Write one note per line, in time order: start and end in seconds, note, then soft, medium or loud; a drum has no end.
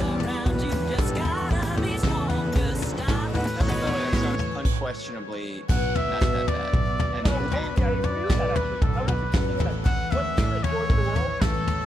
0.00 0.19 G2 medium
0.00 0.19 D3 medium
0.00 0.17 G3 medium
0.00 0.39 G3 medium
0.00 0.19 B3 medium
0.00 0.19 D4 medium
0.00 0.20 G4 medium
0.00 0.45 D5 medium
0.19 0.32 G3 medium
0.19 0.33 B3 medium
0.19 0.32 D4 medium
0.19 0.31 G4 medium
0.19 floor tom medium
0.33 0.60 G3 soft
0.33 0.59 B3 soft
0.33 0.58 D4 soft
0.33 0.56 G4 soft
0.46 0.73 B2 medium
0.46 0.95 B4 medium
0.46 kick loud
0.46 floor tom loud
0.58 0.86 G3 soft
0.58 0.85 B3 soft
0.58 0.84 D4 soft
0.58 0.83 G4 soft
0.72 0.84 G2 medium
0.72 floor tom medium
0.85 0.97 G3 soft
0.85 0.98 B3 soft
0.85 0.98 D4 soft
0.85 0.98 G4 medium
0.98 1.11 G2 medium
0.98 1.44 G2 medium
0.98 1.11 D3 medium
0.98 1.11 G3 medium
0.98 1.10 B3 medium
0.98 1.10 D4 medium
0.98 1.08 G4 medium
0.98 1.52 A4 medium
0.98 kick loud
0.98 snare medium
1.10 1.21 G3 soft
1.10 1.23 B3 soft
1.10 1.24 D4 soft
1.10 1.24 G4 medium
1.23 1.49 G3 medium
1.23 1.50 B3 medium
1.23 1.51 D4 medium
1.23 1.51 G4 medium
1.23 floor tom medium
1.49 1.76 A2 medium
1.49 1.74 A2 medium
1.49 1.74 E3 medium
1.49 1.75 A3 medium
1.49 1.76 C#4 medium
1.49 1.91 G4 medium
1.49 1.77 A4 medium
1.49 kick loud
1.49 floor tom medium
1.75 2.00 A2 medium
1.75 1.89 E3 medium
1.75 1.90 A3 medium
1.75 1.90 C#4 medium
1.75 1.88 A4 medium
1.75 floor tom medium
1.89 2.03 A3 soft
1.89 2.03 C#4 soft
1.89 2.03 A4 soft
1.89 2.30 A4 medium
2.03 2.29 A2 medium
2.03 2.49 C#3 medium
2.03 2.28 E3 medium
2.03 2.30 A3 medium
2.03 2.30 C#4 medium
2.03 2.30 A4 medium
2.03 kick medium
2.03 snare medium
2.28 2.42 E3 medium
2.28 2.43 A3 medium
2.28 2.44 C#4 medium
2.28 2.55 B4 medium
2.28 floor tom medium
2.32 2.42 A4 medium
2.43 2.70 A3 soft
2.43 2.69 C#4 soft
2.43 2.67 A4 soft
2.56 3.01 C#3 medium
2.56 2.80 B4 medium
2.56 kick loud
2.56 floor tom medium
2.69 2.96 A3 soft
2.69 2.95 C#4 soft
2.69 2.94 A4 soft
2.82 floor tom medium
2.95 3.08 A3 soft
2.95 3.09 C#4 medium
2.95 3.08 A4 medium
3.08 3.31 A2 medium
3.08 3.21 A2 medium
3.08 3.21 E3 medium
3.08 3.22 A3 medium
3.08 3.22 C#4 medium
3.08 3.20 A4 medium
3.08 kick loud
3.08 snare loud
3.21 3.34 A3 soft
3.21 3.35 C#4 soft
3.21 3.34 A4 soft
3.34 3.57 A2 medium
3.34 3.59 E3 medium
3.34 3.60 A3 medium
3.34 3.61 C#4 medium
3.34 3.61 A4 medium
3.34 3.62 B4 medium
3.34 floor tom medium
3.60 3.86 A2 medium
3.60 4.06 A2 medium
3.60 3.85 E3 medium
3.60 3.85 A3 medium
3.60 3.87 C#4 medium
3.60 3.87 A4 medium
3.60 5.17 C#5 loud
3.60 kick loud
3.60 floor tom loud
3.86 3.99 E3 medium
3.86 4.00 A3 medium
3.86 4.00 C#4 medium
3.86 3.98 A4 medium
3.86 floor tom medium
3.99 4.13 A3 soft
3.99 4.13 C#4 soft
3.99 4.12 A4 medium
4.13 4.58 A2 loud
4.13 4.39 A2 medium
4.13 4.38 E3 medium
4.13 4.39 A3 medium
4.13 4.40 C#4 medium
4.13 4.40 A4 medium
4.13 kick medium
4.13 snare medium
4.39 4.52 E3 medium
4.39 4.53 A3 medium
4.39 4.52 C#4 medium
4.39 4.50 A4 medium
4.39 floor tom medium
4.51 4.66 A3 soft
4.51 4.66 C#4 soft
4.51 4.65 A4 medium
4.65 kick loud
4.65 crash medium
5.68 6.15 B1 medium
5.68 5.95 B2 medium
5.68 5.93 F#3 medium
5.68 5.94 B3 medium
5.68 5.95 D4 medium
5.68 5.96 F#4 medium
5.68 5.97 F#5 medium
5.68 kick loud
5.68 floor tom medium
5.68 crash medium
5.94 6.20 F#3 medium
5.94 6.20 B3 medium
5.94 6.21 D4 medium
5.94 6.21 F#4 medium
5.94 6.50 E5 loud
5.94 floor tom medium
6.20 6.47 B2 medium
6.20 6.44 B2 medium
6.20 6.46 F#3 medium
6.20 6.47 B3 medium
6.20 6.48 D4 medium
6.20 6.48 F#4 medium
6.20 kick loud
6.20 snare loud
6.20 floor tom medium
6.47 6.86 F#3 medium
6.47 6.87 B3 medium
6.47 6.86 D4 medium
6.47 6.84 F#4 medium
6.47 7.24 D5 loud
6.47 floor tom medium
6.74 7.19 B1 medium
6.74 kick loud
6.74 floor tom medium
6.85 6.98 B3 soft
6.85 6.99 D4 soft
6.85 6.99 F#4 medium
6.98 7.24 F#3 medium
6.98 7.25 B3 medium
6.98 7.25 D4 medium
6.98 7.26 F#4 medium
6.98 floor tom medium
7.25 7.71 B1 medium
7.25 7.38 B2 medium
7.25 7.39 F#3 medium
7.25 7.39 B3 medium
7.25 7.38 D4 medium
7.25 7.36 F#4 medium
7.25 7.74 B4 loud
7.25 kick loud
7.25 snare loud
7.25 floor tom medium
7.37 7.50 B3 soft
7.37 7.51 D4 medium
7.37 7.51 F#4 medium
7.50 7.64 F#3 medium
7.50 7.65 B3 medium
7.50 7.64 D4 medium
7.50 7.62 F#4 medium
7.50 floor tom medium
7.63 7.76 B3 soft
7.63 7.76 D4 soft
7.63 7.77 F#4 soft
7.76 8.23 F#2 medium
7.76 8.03 B2 medium
7.76 8.01 F#3 medium
7.76 8.02 B3 medium
7.76 8.03 D4 medium
7.76 8.04 F#4 medium
7.76 8.06 B4 medium
7.76 kick loud
7.76 floor tom medium
8.02 8.29 F#3 medium
8.02 8.29 B3 medium
8.02 8.30 D4 medium
8.02 8.30 F#4 medium
8.02 8.57 D5 medium
8.02 floor tom medium
8.29 8.75 B1 medium
8.29 8.56 B2 medium
8.29 8.53 F#3 medium
8.29 8.55 B3 medium
8.29 8.56 D4 medium
8.29 8.57 F#4 medium
8.29 kick medium
8.29 snare loud
8.29 floor tom medium
8.55 8.94 F#3 medium
8.55 8.95 B3 medium
8.55 8.94 D4 medium
8.55 8.92 F#4 medium
8.55 8.84 B4 medium
8.55 floor tom medium
8.82 9.04 B1 medium
8.82 9.09 A4 medium
8.82 kick loud
8.82 floor tom medium
8.93 9.07 B3 soft
8.93 9.07 D4 soft
8.93 9.07 F#4 medium
9.07 9.30 B1 medium
9.07 9.31 F#3 soft
9.07 9.32 B3 medium
9.07 9.32 D4 medium
9.07 9.33 F#4 medium
9.07 9.60 B4 medium
9.07 floor tom medium
9.32 9.56 F#2 medium
9.32 9.46 B2 medium
9.32 9.46 F#3 medium
9.32 9.46 B3 medium
9.32 9.46 D4 medium
9.32 9.44 F#4 medium
9.32 kick loud
9.32 snare loud
9.32 floor tom medium
9.45 9.58 B3 soft
9.45 9.59 D4 soft
9.45 9.59 F#4 medium
9.57 10.28 A1 loud
9.57 9.72 E3 medium
9.57 9.72 A3 medium
9.57 9.71 C#4 medium
9.57 9.69 A4 medium
9.57 floor tom medium
9.70 9.84 A3 soft
9.70 9.85 C#4 soft
9.70 9.85 A4 medium
9.84 10.11 A2 medium
9.84 10.09 E3 medium
9.84 10.10 A3 medium
9.84 10.11 C#4 medium
9.84 10.12 A4 medium
9.84 10.13 F#5 loud
9.84 kick loud
9.84 floor tom medium
10.10 10.37 E3 medium
10.10 10.37 A3 medium
10.10 10.37 C#4 medium
10.10 10.38 A4 medium
10.10 10.65 E5 loud
10.10 floor tom medium
10.37 10.63 A2 loud
10.37 10.60 A2 medium
10.37 10.62 E3 medium
10.37 10.64 A3 loud
10.37 10.64 C#4 medium
10.37 10.64 A4 loud
10.37 kick medium
10.37 snare medium
10.37 floor tom medium
10.63 11.03 E3 medium
10.63 11.03 A3 medium
10.63 11.03 C#4 medium
10.63 11.01 A4 medium
10.63 11.43 C#5 loud
10.63 floor tom medium
10.90 11.35 A1 medium
10.90 kick loud
10.90 floor tom medium
11.02 11.15 A3 soft
11.02 11.16 C#4 medium
11.02 11.15 A4 medium
11.15 11.41 E3 medium
11.15 11.41 A3 medium
11.15 11.42 C#4 medium
11.15 11.43 A4 medium
11.15 floor tom medium
11.41 11.85 A1 medium
11.41 11.55 A2 medium
11.41 11.55 E3 medium
11.41 11.55 A3 medium
11.41 11.55 C#4 medium
11.41 11.85 A4 loud
11.41 11.53 A4 medium
11.41 kick loud
11.41 snare loud
11.41 floor tom medium
11.54 11.68 A3 soft
11.54 11.68 C#4 soft
11.54 11.67 A4 medium
11.68 11.81 E3 medium
11.68 11.82 A3 medium
11.68 11.81 C#4 medium
11.68 11.80 A4 medium
11.68 floor tom medium
11.81 11.85 A4 medium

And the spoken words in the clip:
around, you just gotta be strong. Just stop. That, by the way, that song's unquestionably not that bad. And No, way- totally. I agree with that. Actually, I was just thinking that. What year is "Joy to the World"?